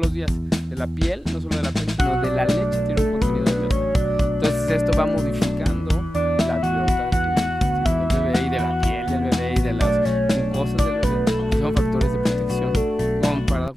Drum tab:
HH |x-x-x-x---------|x-x-x-x-x-x-x-x-|x-x-x-x-x-x-x-x-|x-x-x-x-x-x-x-x-|
SD |----o---o-o-oooo|----o-------o---|----o-------o---|----o-------o---|
BD |o-o-----o-------|o-------o-o---o-|o-o-----o-----o-|o-------o-o---o-|

HH |x-x-x-x-x-x-x-x-|x-x-x-x-x-x-x-x-|x-x-x-x-x-x-x-x-|
SD |--o-o-------o---|--o-o-------o---|----o-------o---|
BD |o-o-----o-----o-|o-------o-o---o-|o-o-----o-----o-|